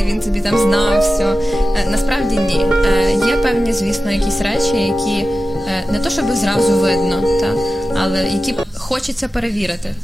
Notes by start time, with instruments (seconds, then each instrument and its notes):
Already playing: steel-string acoustic guitar A#2 D4 F4 G#4, resonator guitar played with a steel bar D5
0.18 steel-string acoustic guitar F4
0.50 steel-string acoustic guitar D#3 C#4 G4 A#4, resonator guitar played with a steel bar C#5
0.86 steel-string acoustic guitar G4, resonator guitar played with a steel bar D#5
1.19 steel-string acoustic guitar A#4
1.52 steel-string acoustic guitar D#3 G4
1.86 steel-string acoustic guitar C#4
2.19 steel-string acoustic guitar G4
2.37 resonator guitar played with a steel bar C#5
2.52 steel-string acoustic guitar D#3 C#4 G4 A#4
2.71 resonator guitar played with a steel bar A#4
2.87 steel-string acoustic guitar G4
3.20 steel-string acoustic guitar G4, resonator guitar played with a steel bar A#4
3.53 steel-string acoustic guitar D#3 G4
3.89 steel-string acoustic guitar C#4
4.21 steel-string acoustic guitar G4
4.54 steel-string acoustic guitar D#3 C#4 G4 A#4
4.88 steel-string acoustic guitar G4
5.21 steel-string acoustic guitar A#4
5.54 steel-string acoustic guitar D#3 G4
5.88 steel-string acoustic guitar C#4
6.21 steel-string acoustic guitar G4
6.54 steel-string acoustic guitar D#3 C#4 G4 A#4
6.88 steel-string acoustic guitar G4
7.22 steel-string acoustic guitar A#4
7.56 steel-string acoustic guitar D#3 G4
7.90 steel-string acoustic guitar C#4
8.23 steel-string acoustic guitar G4
8.56 steel-string acoustic guitar A#2 D4 F4 G#4, resonator guitar played with a steel bar C#5